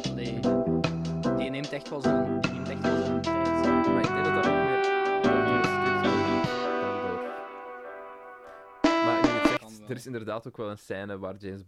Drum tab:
CC |----------------|----------------|x---------------|
HH |xxx-xxx-xxx-xxox|xxxxxxx-xxx-xxo-|----------------|
SD |----r-------r-r-|----r-------r---|------------o-oo|
BD |----o-------o---|----o-------o---|o---------------|